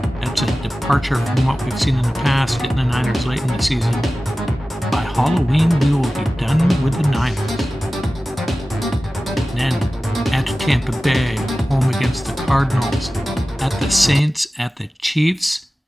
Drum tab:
CC |----------------|----------------|----------------|----------------|
HH |x-oxx-oxx-oxx-ox|x-oxxooxx-oxx-ox|x-oxx-oxx-oxx-ox|x-oxxooxx-oxx-ox|
TB |----------------|----------------|----------------|----------------|
SD |----o-------o---|----o-------o---|----o-------o---|----o-o-----o---|
BD |o---o---o---o---|o---o---o---o---|o---o---o---o---|o---o---o---o---|

CC |x---------------|----------------|----------------|----------------|
HH |x-oxx-oxx-oxx-ox|x-oxxooxx-oxx-ox|x-oxx-oxx-oxx-ox|x-oxxooxx-oxx-ox|
TB |xx-xxx-xxx-xxx-x|xx-xxx-xxx-xxx-x|xx-xxx-xxx-xxx-x|xx-xxx-xxx-xxx-x|
SD |----o-------o---|----o-------o---|----o-------o---|----o-------o---|
BD |o---o---o---o---|o---o---o---o---|o---o---o---o---|o---o---o---o---|